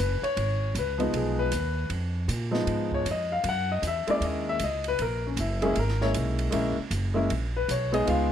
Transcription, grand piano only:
0.00 0.22 B4 medium
0.23 0.72 C#5 loud
0.79 1.13 B4 medium
0.98 1.48 F3 medium
0.98 1.49 G#3 medium
0.98 1.49 B3 medium
0.98 1.49 D#4 medium
1.17 1.39 G#4 medium
1.39 1.87 B4 medium
2.51 3.02 F3 medium
2.51 3.02 G#3 medium
2.51 3.02 B3 medium
2.51 3.03 D#4 medium
2.94 3.07 C#5 medium
3.11 3.32 D#5 medium
3.32 3.45 F5 medium
3.49 3.70 F#5 medium
3.72 3.84 D#5 medium
3.87 4.09 E5 medium
4.07 4.57 G#3 medium
4.07 4.57 A#3 medium
4.07 4.57 C#4 medium
4.07 4.58 E4 medium
4.07 4.22 D5 medium
4.25 4.47 D#5 medium
4.49 4.61 E5 loud
4.64 4.86 D#5 medium
4.88 5.00 B4 medium
5.02 5.24 A#4 medium
5.27 5.38 C#4 medium
5.40 5.62 E4 medium
5.62 5.74 G#3 medium
5.62 5.75 A#3 medium
5.62 5.75 C#4 medium
5.62 5.75 E4 medium
5.62 5.75 G#4 medium
5.79 6.01 A#4 medium
6.02 6.49 G#3 medium
6.02 6.50 A#3 medium
6.02 6.51 C#4 medium
6.02 6.51 E4 medium
6.02 6.10 C#5 medium
6.51 6.74 G#3 medium
6.51 6.74 A#3 medium
6.51 6.74 C#4 medium
6.51 6.75 E4 medium
7.14 7.27 G#3 medium
7.14 7.28 A#3 medium
7.14 7.28 C#4 medium
7.14 7.28 E4 medium
7.57 7.69 B4 medium
7.71 7.93 C#5 medium
7.92 8.04 G#3 medium
7.92 8.05 B3 medium
7.92 8.05 D#4 medium
7.92 8.31 G#4 medium
7.92 8.07 D#5 loud
8.05 8.28 G#3 medium
8.05 8.28 B3 medium
8.05 8.29 D#4 medium
8.05 8.29 F4 medium
8.09 8.31 F5 medium

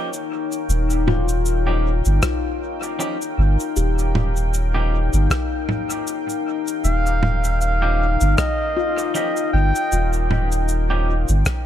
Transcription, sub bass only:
0.69 2.02 D#1 loud
2.06 2.21 G1 medium
3.38 3.57 G1 loud
3.76 5.09 D#1 loud
5.13 5.28 G1 medium
6.84 8.17 D#1 loud
8.21 8.36 G1 medium
9.53 9.72 G1 medium
9.92 11.25 D#1 loud
11.29 11.44 G1 medium

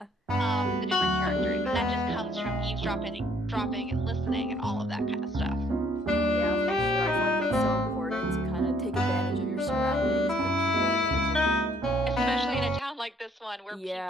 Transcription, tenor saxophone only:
0.30 0.85 B3 medium
0.91 1.29 F#4 medium
1.27 1.62 D4 medium
1.66 1.78 C4 medium
1.76 2.11 B3 medium
2.36 2.68 G#3 medium
6.08 6.71 D4 medium
6.69 7.08 G4 medium
7.07 7.40 D#4 medium
7.41 7.51 D4 medium
7.53 7.85 C4 medium
8.11 8.44 A3 medium
8.96 9.28 B3 medium
9.57 9.70 D4 medium
9.68 9.94 C4 medium
9.93 10.27 D4 medium
10.29 11.31 E4 loud
11.35 11.67 D#4 medium
11.83 12.15 C#4 medium
12.16 12.55 B3 medium
12.53 12.79 C#4 medium

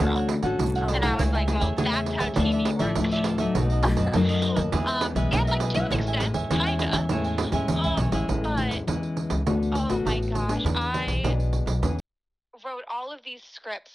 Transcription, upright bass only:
0.00 0.38 D2 loud
0.43 0.56 A1 medium
0.59 1.09 C2 medium
1.18 1.56 C#2 loud
1.61 1.74 E2 medium
1.77 2.15 E2 medium
2.20 2.34 C#2 loud
2.37 2.75 D2 loud
2.80 2.93 A1 medium
2.96 3.46 D2 loud
3.55 3.93 B1 loud
3.98 4.11 F#2 medium
4.14 4.52 F#2 medium
4.57 4.70 D#2 loud
4.73 5.11 E2 loud
5.15 5.29 B1 medium
5.31 5.82 B1 medium
5.91 6.29 A1 loud
6.34 6.47 E2 medium
6.50 6.88 E2 medium
6.93 7.44 E2 loud
7.52 7.66 E2 loud
7.68 7.82 E2 loud
7.84 7.97 C#2 medium
7.97 8.11 B1 medium
8.11 8.26 A1 medium
8.28 8.66 A1 loud
8.71 8.84 E2 medium
8.87 9.25 E2 medium
9.30 9.43 C#2 medium
9.47 9.84 D2 loud
9.89 10.02 A1 medium
10.05 10.56 A1 medium
10.64 11.02 E2 loud
11.07 11.20 B1 medium
11.23 11.61 B1 medium
11.66 11.80 B1 medium
11.82 12.00 E2 loud

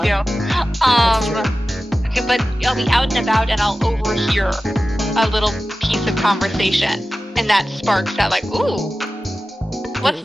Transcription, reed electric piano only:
0.00 0.24 G#3 medium
0.00 0.24 C4 medium
0.00 0.24 D#4 medium
0.00 0.24 F4 medium
0.26 0.73 G#3 medium
0.26 0.73 C4 medium
0.26 0.73 D#4 medium
0.26 0.73 F4 loud
0.86 0.94 A3 medium
0.86 0.94 C#4 medium
0.86 0.94 D#4 medium
0.86 0.95 G#4 medium
0.97 1.18 A3 medium
0.97 1.18 C#4 medium
0.97 1.19 D#4 medium
0.97 1.19 G#4 medium
1.20 1.90 A3 medium
1.20 1.90 C#4 medium
1.20 1.91 D#4 medium
1.20 1.91 G#4 medium
2.15 2.72 A#3 medium
2.15 2.72 C4 medium
2.15 2.73 D#4 medium
2.15 2.73 F#4 loud
2.75 2.83 A#3 medium
2.75 2.83 C4 medium
2.75 2.83 D#4 medium
2.75 2.84 F#4 medium
2.87 3.08 G#3 medium
2.87 3.08 C4 medium
2.87 3.08 D#4 medium
2.87 3.08 F4 medium
3.10 4.02 G#3 medium
3.10 4.02 C4 medium
3.10 4.02 D#4 medium
3.10 4.03 F4 medium
4.05 4.51 G#3 medium
4.05 4.51 C4 medium
4.05 4.51 D#4 medium
4.05 4.51 F4 loud
4.64 4.72 A3 medium
4.64 4.72 C#4 medium
4.64 4.73 D#4 medium
4.64 4.73 G#4 medium
4.75 4.96 A3 medium
4.75 4.97 C#4 medium
4.75 4.97 D#4 medium
4.75 4.97 G#4 medium
4.99 5.68 A3 medium
4.99 5.69 C#4 medium
4.99 5.69 D#4 medium
4.99 5.69 G#4 medium
5.93 6.50 A#3 medium
5.93 6.50 C4 medium
5.93 6.51 D#4 medium
5.93 6.51 F#4 loud
6.53 6.61 A#3 medium
6.53 6.62 C4 medium
6.53 6.62 D#4 medium
6.53 6.62 F#4 medium
6.64 6.85 G#3 medium
6.64 6.86 C4 medium
6.64 6.86 D#4 medium
6.64 6.86 F4 medium
6.88 7.80 G#3 medium
6.88 7.80 C4 medium
6.88 7.80 D#4 medium
6.88 7.81 F4 medium
7.83 8.29 G#3 medium
7.83 8.29 C4 medium
7.83 8.29 D#4 medium
7.83 8.29 F4 medium
8.43 8.50 A3 medium
8.43 8.51 C#4 medium
8.43 8.51 D#4 medium
8.43 8.51 G#4 medium
8.54 8.75 A3 medium
8.54 8.75 C#4 medium
8.54 8.75 D#4 medium
8.54 8.75 G#4 medium
8.77 9.46 A3 medium
8.77 9.47 C#4 medium
8.77 9.47 D#4 medium
8.77 9.47 G#4 medium
9.71 10.12 A#3 medium
9.71 10.12 C4 medium
9.71 10.12 D#4 medium
9.71 10.12 F#4 medium

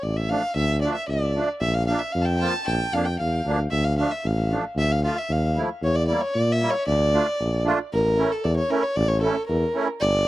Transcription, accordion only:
0.29 0.42 F3 medium
0.29 0.42 A3 soft
0.29 0.43 D4 medium
0.82 0.96 F3 soft
0.82 0.96 A3 medium
0.82 0.96 D4 medium
1.34 1.48 F3 medium
1.34 1.48 A3 soft
1.34 1.49 D4 medium
1.88 2.01 F3 medium
1.88 2.01 A#3 soft
1.88 2.01 D4 medium
2.39 2.53 F3 medium
2.39 2.54 A#3 medium
2.39 2.54 F4 medium
2.93 3.06 F3 medium
2.93 3.07 A#3 soft
2.93 3.07 D4 medium
3.46 3.59 F3 medium
3.46 3.59 A#3 medium
3.46 3.60 D4 medium
3.98 4.11 F3 medium
3.98 4.12 A3 soft
3.98 4.12 D4 medium
4.50 4.64 F3 medium
4.50 4.64 A3 medium
4.50 4.65 D4 medium
5.02 5.16 F3 medium
5.02 5.17 A3 medium
5.02 5.17 F4 medium
5.55 5.69 F3 medium
5.55 5.69 A3 medium
5.55 5.70 E4 medium
6.08 6.22 G3 medium
6.08 6.22 A#3 medium
6.08 6.22 E4 medium
6.61 6.74 G3 medium
6.61 6.74 A#3 medium
6.61 6.75 E4 medium
7.13 7.26 A3 medium
7.13 7.27 D4 medium
7.13 7.27 F4 medium
7.65 7.78 A3 medium
7.65 7.79 D4 medium
7.65 7.79 F4 medium
8.17 8.31 A3 medium
8.17 8.31 C#4 medium
8.17 8.31 E4 medium
8.70 8.83 A3 medium
8.70 8.83 C#4 medium
8.70 8.84 E4 medium
9.21 9.35 A3 medium
9.21 9.36 C#4 medium
9.21 9.36 E4 medium
9.74 9.87 A3 medium
9.74 9.88 C#4 medium
9.74 9.88 E4 medium

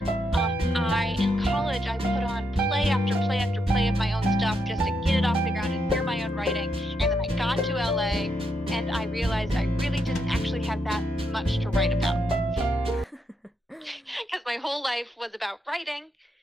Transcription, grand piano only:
0.08 0.32 E5 medium
0.37 0.87 G5 loud
0.91 1.29 A5 medium
1.47 2.03 F5 medium
2.05 2.54 F5 medium
2.59 3.14 G5 loud
3.15 3.70 F5 medium
3.70 4.25 G5 medium
4.26 4.81 G5 medium
4.80 5.36 A5 medium
5.35 5.91 G5 medium
5.92 6.45 C5 medium
6.47 6.98 C5 medium
7.02 7.58 D5 medium
7.58 7.86 C5 medium
7.87 9.76 D5 medium
11.75 12.01 D5 medium
12.03 12.29 F5 medium
12.31 12.56 E5 medium
12.61 12.85 F5 medium
12.88 13.04 A#4 medium

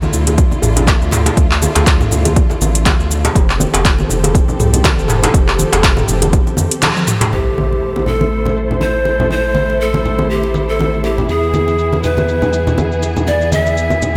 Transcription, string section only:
0.00 3.32 D3 medium
0.00 3.32 A3 medium
0.00 3.32 E4 medium
0.00 3.32 F4 medium
3.36 7.29 F3 medium
3.36 7.29 C4 medium
3.36 7.29 G4 medium
3.36 7.29 A4 medium
7.32 11.25 A3 medium
7.32 14.17 E4 medium
7.32 11.25 A4 medium
7.32 11.25 C5 medium
11.29 14.17 E3 medium
11.29 14.17 B3 medium
11.29 14.17 G#4 medium

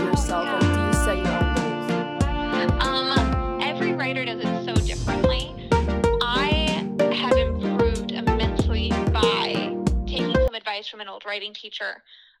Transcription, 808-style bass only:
0.13 0.26 A#1 medium
0.61 0.87 F2 loud
0.93 1.32 A#1 loud
1.41 1.54 C2 medium
2.21 2.47 F1 loud
2.69 2.82 F1 medium
3.17 3.43 C2 medium
4.76 5.02 G1 loud
5.24 5.37 G1 medium
5.72 5.98 D2 medium
6.04 6.43 G1 loud
6.52 6.65 A#1 medium
7.31 7.57 D#2 loud
7.80 7.92 D#2 medium
8.27 8.53 A#1 medium
8.59 8.98 D#2 loud
9.07 9.20 D2 medium
9.87 10.13 A#1 loud
10.35 10.48 A#1 medium

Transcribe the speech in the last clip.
Oh, yourself, yeah. like, do you set your own goals? Um, every writer does it so differently. I have improved immensely by taking some advice from an old writing teacher,